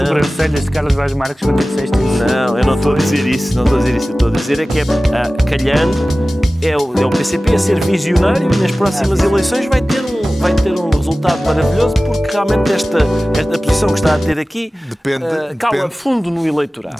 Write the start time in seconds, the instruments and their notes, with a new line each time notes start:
Already playing: reed electric piano F3 F#3 C#4 D4 E4 A4
0.05 fingered electric bass D3, closed hi-hat
0.19 snare, high conga
0.39 fingered electric bass D2, snare, closed hi-hat
0.55 fingered electric bass F#1, closed hi-hat, high conga
0.74 closed hi-hat
0.90 fingered electric bass G1, kick, closed hi-hat, muted conga
1.08 closed hi-hat
1.25 closed hi-hat, muted conga
1.42 fingered electric bass B1, reed electric piano G3 B3 D4 F#4 A4, closed hi-hat
1.58 snare, high conga
1.78 muted fingered electric bass stroke, closed hi-hat
1.92 fingered electric bass A1, reed electric piano G3 B3 D4 F#4 G4, kick, open hi-hat, low conga
2.02 reed electric piano A4
2.13 snare, closed hi-hat
2.28 closed hi-hat, muted conga, low conga
2.47 closed hi-hat
2.61 fingered electric bass G1, reed electric piano G3 B3 D4 F#4 A4, kick, closed hi-hat, low conga
2.82 closed hi-hat
2.96 fingered electric bass G2, snare, high conga
3.16 snare, closed hi-hat
3.32 closed hi-hat, high conga
3.51 fingered electric bass A#1, closed hi-hat
3.65 fingered electric bass B1, reed electric piano A3 C#4 D4 F#4 B4, kick, closed hi-hat, muted conga
3.86 closed hi-hat
4.02 closed hi-hat
4.19 fingered electric bass A1, kick, closed hi-hat
4.35 snare, high conga
4.54 muted fingered electric bass stroke, closed hi-hat
4.70 fingered electric bass B1, open hi-hat, low conga
4.88 reed electric piano A3 D4 F#4 C#5 D5, snare, closed hi-hat
5.04 kick, closed hi-hat, muted conga
5.24 closed hi-hat
5.38 fingered electric bass B1, kick, closed hi-hat, low conga
5.59 closed hi-hat
5.72 fingered electric bass B1, reed electric piano A3 C#4 D#4 F#4 B4, snare, high conga
5.93 fingered electric bass D#2, snare, closed hi-hat
6.08 fingered electric bass D#2, closed hi-hat, high conga
6.28 closed hi-hat
6.43 fingered electric bass E2, kick, closed hi-hat, muted conga
6.62 closed hi-hat
6.78 closed hi-hat, muted conga
6.94 fingered electric bass G2, reed electric piano G3 D4 E4 F#4 B4, closed hi-hat
7.12 snare, high conga
7.32 muted fingered electric bass stroke, closed hi-hat
7.45 fingered electric bass F#2, reed electric piano F#3 D4 E4 F#4 B4, kick, closed hi-hat, low conga
7.52 reed electric piano G4
7.67 closed hi-hat
7.81 closed hi-hat, muted conga, low conga
8.01 closed hi-hat
8.15 fingered electric bass E2, reed electric piano G3 D4 E4 F#4 B4, kick, closed hi-hat, low conga
8.35 fingered electric bass E3, closed hi-hat
8.50 fingered electric bass B2, snare, high conga
8.69 snare, closed hi-hat
8.85 closed hi-hat, high conga
9.03 fingered electric bass C#2, closed hi-hat
9.19 reed electric piano A3 D4 E4 F#4 C#5, vibraphone C#5, kick, closed hi-hat, muted conga
9.38 closed hi-hat
9.55 closed hi-hat
9.72 fingered electric bass C#2, kick, closed hi-hat
9.88 vibraphone B4, snare, high conga
10.07 muted fingered electric bass stroke, closed hi-hat
10.23 fingered electric bass D2, open hi-hat, low conga
10.40 reed electric piano A3 D4 E4 F#4 C#5, snare, closed hi-hat
10.58 kick, closed hi-hat, muted conga
10.77 closed hi-hat
10.92 fingered electric bass D2, kick, closed hi-hat, low conga
11.11 fingered electric bass D3, closed hi-hat
11.27 reed electric piano C#5 F#5, snare, high conga
11.45 fingered electric bass D2, reed electric piano B4 E5, snare, closed hi-hat
11.61 fingered electric bass F#1, reed electric piano A4 D5, open hi-hat, high conga
11.80 reed electric piano E4 A4, closed hi-hat
11.96 fingered electric bass G1, vibraphone D5, kick, closed hi-hat, muted conga
12.14 closed hi-hat
12.31 closed hi-hat
12.48 fingered electric bass B1, reed electric piano A3 D4 F#4 G4 B4, closed hi-hat
12.65 snare, high conga
12.84 muted fingered electric bass stroke, closed hi-hat
12.98 fingered electric bass A1, reed electric piano A3 D4 F#4 G4 B4, kick, open hi-hat, low conga
13.19 closed hi-hat
13.34 closed hi-hat, muted conga, low conga
13.54 closed hi-hat
13.67 fingered electric bass G1, reed electric piano A3 D4 F#4 G4 B4, kick, closed hi-hat, low conga
13.88 fingered electric bass G2, closed hi-hat
14.03 fingered electric bass E2, snare, high conga
14.22 closed hi-hat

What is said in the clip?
sobrancelhas de Carlos Vaz Marques quando tu disseste isso. Não, eu não estou a Foi- dizer isso, não estou a dizer isso. Eu estou a dizer é que é ah, calhando é o, é o PCP a ser visionário e nas próximas Ah, eleições vai ter, um, vai ter um resultado maravilhoso porque realmente esta, esta a posição que está a ter aqui Depende- ah, cala depende- fundo no eleitorado.